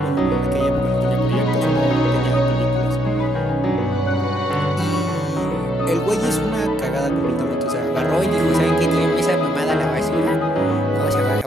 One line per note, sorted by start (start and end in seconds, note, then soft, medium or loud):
0.00 0.22 C#4 medium
0.00 0.19 G4 medium
0.00 1.45 B4 loud
0.00 0.30 C#5 medium
0.00 0.19 D5 medium
0.00 0.44 F#5 medium
0.00 0.19 G5 medium
0.17 3.48 B1 medium
0.17 0.36 F#3 medium
0.17 3.45 D#4 medium
0.17 0.36 D#4 medium
0.17 3.45 C#5 medium
0.17 0.59 D#5 loud
0.32 0.50 B3 medium
0.32 1.17 C#5 medium
0.46 0.65 C#5 medium
0.46 0.73 F#5 medium
0.60 0.79 C#4 medium
0.60 1.89 D#5 medium
0.60 0.66 D#6 medium
0.74 1.03 F#5 medium
1.04 2.17 F#5 medium
1.18 2.03 C#5 medium
1.32 1.52 G#3 medium
1.32 1.51 D#4 medium
1.32 1.60 G#4 medium
1.46 3.18 B4 medium
1.46 1.53 B5 medium
1.62 1.80 D#3 medium
1.62 3.03 G#4 medium
1.62 1.80 B4 medium
1.76 1.95 C#4 medium
1.76 3.47 G#5 medium
1.90 2.09 F#3 medium
1.90 2.09 D#4 medium
1.90 2.32 D#5 medium
2.04 2.24 B3 medium
2.04 2.89 C#5 medium
2.18 2.38 C#5 medium
2.18 2.46 F#5 medium
2.33 2.52 C#4 medium
2.33 3.65 D#5 medium
2.33 2.40 D#6 medium
2.47 2.74 F#5 medium
2.75 3.90 F#5 medium
2.90 3.65 C#5 medium
3.05 3.25 G#3 medium
3.05 3.25 D#4 medium
3.05 3.33 G#4 medium
3.19 4.91 B4 medium
3.19 3.26 B5 medium
3.34 3.54 D#3 medium
3.34 3.65 G#4 medium
3.34 3.53 B4 medium
3.48 3.68 C#4 medium
3.48 3.65 G#5 medium
3.63 5.21 G2 medium
3.63 3.82 F#3 medium
3.63 3.82 D4 medium
3.63 5.18 F#4 medium
3.63 5.18 B4 medium
3.63 4.05 D5 medium
3.63 5.18 F#5 medium
3.77 3.97 B3 medium
3.77 4.63 C#5 medium
3.91 4.11 C#5 medium
3.91 4.19 F#5 medium
4.06 4.25 C#4 medium
4.06 5.38 D5 medium
4.06 4.13 F#6 medium
4.20 4.48 F#5 medium
4.35 4.77 G4 medium
4.49 4.69 D3 medium
4.49 5.63 F#5 medium
4.64 5.39 C#5 medium
4.78 4.98 G3 medium
4.78 4.98 D4 medium
4.78 5.05 G4 medium
4.92 6.64 B4 medium
4.92 5.00 C#6 medium
5.07 5.27 D3 medium
5.07 5.38 G4 medium
5.07 5.27 B4 medium
5.21 5.41 C#4 medium
5.21 5.39 G5 medium
5.36 6.94 B1 medium
5.36 5.55 F#3 medium
5.36 5.55 D#4 medium
5.36 6.91 D#4 medium
5.36 6.91 A4 medium
5.36 5.78 D#5 medium
5.50 5.70 B3 medium
5.50 6.36 C#5 medium
5.65 5.84 C#5 medium
5.65 5.92 F#5 medium
5.79 5.99 C#4 medium
5.79 7.07 D#5 medium
5.79 5.86 D#6 medium
5.93 6.20 F#5 medium
6.07 6.50 A4 medium
6.22 6.42 D#3 medium
6.22 7.11 F#5 medium
6.37 7.12 C#5 medium
6.51 6.71 A3 medium
6.51 6.71 D#4 medium
6.51 6.79 A4 medium
6.65 8.38 B4 medium
6.65 6.73 B5 medium
6.80 7.00 D#3 medium
6.80 7.12 A4 medium
6.80 7.00 B4 medium
6.94 7.09 C#4 medium
6.94 7.12 A5 medium
7.09 10.40 E2 medium
7.09 7.29 E3 medium
7.09 7.29 C#4 medium
7.09 10.38 E4 medium
7.09 10.38 G#4 medium
7.09 7.31 G#4 soft
7.09 7.51 D#5 medium
7.23 7.43 B3 medium
7.23 8.09 C#5 medium
7.38 7.61 G#4 soft
7.38 7.66 E5 medium
7.52 7.72 C#5 medium
7.52 8.82 D#5 medium
7.67 7.86 C#4 medium
7.67 7.91 G#4 medium
7.67 7.94 E5 medium
7.67 7.74 D#6 medium
7.81 8.23 G#4 medium
7.81 8.01 G#4 medium
7.96 8.15 D#3 medium
7.96 9.10 E5 medium
8.01 8.21 G#4 medium
8.10 8.96 C#5 medium
8.10 8.17 G#5 medium
8.24 8.44 G#3 medium
8.24 8.53 G#4 medium
8.24 8.44 G#4 medium
8.31 8.52 G#4 medium
8.39 8.58 E3 medium
8.39 8.58 D#4 medium
8.39 10.11 B4 medium
8.54 8.73 D#3 medium
8.54 9.53 G#4 medium
8.54 8.60 B5 medium
8.60 8.82 G#4 medium
8.68 8.87 B4 medium
8.68 10.40 G#5 medium
8.68 8.75 D#6 medium
8.83 9.01 E3 medium
8.83 9.01 C#4 medium
8.83 9.25 D#5 medium
8.91 9.12 G#4 medium
8.97 9.16 B3 medium
8.97 9.16 D#4 medium
8.97 9.82 C#5 medium
9.11 9.39 E5 medium
9.21 9.42 G#4 medium
9.26 9.45 C#5 medium
9.26 10.54 D#5 medium
9.40 9.59 C#4 medium
9.40 9.68 E5 medium
9.40 9.47 D#6 medium
9.51 9.72 G#4 medium
9.51 9.97 G#4 medium
9.51 9.74 G#4 medium
9.69 9.88 D#3 medium
9.69 10.58 E5 medium
9.82 10.03 G#4 medium
9.82 10.58 C#5 medium
9.82 9.90 G#5 medium
9.98 10.17 G#3 medium
9.98 10.17 G#4 medium
9.98 10.26 G#4 medium
10.12 10.31 E3 medium
10.12 10.31 D#4 medium
10.12 10.33 G#4 soft
10.12 11.41 B4 medium
10.27 10.46 D#3 medium
10.27 11.28 G#4 medium
10.27 10.33 B5 medium
10.41 10.60 B4 medium
10.41 11.41 G#5 medium
10.41 10.47 D#6 medium
10.55 11.41 G#2 medium
10.55 10.75 F#3 medium
10.55 10.74 C#4 medium
10.55 11.41 F#4 medium
10.55 11.41 B4 medium
10.55 10.77 B4 soft
10.55 10.99 D#5 loud
10.70 10.89 B3 medium
10.70 11.41 C#5 medium
10.85 11.07 B4 medium
10.85 11.13 F#5 medium
10.99 11.18 C#5 medium
10.99 11.41 D#5 medium
11.14 11.32 C#4 medium
11.14 11.37 B4 medium
11.14 11.41 F#5 medium
11.14 11.20 D#6 medium
11.28 11.41 G#4 medium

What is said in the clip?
bueno, en aquella época no tenía proyectos o no tenía películas. Y el güey hizo una cagada completamente, o sea, agarró y dijo, ¿saben qué? Tienen esa mamada a la basura. Vamos a,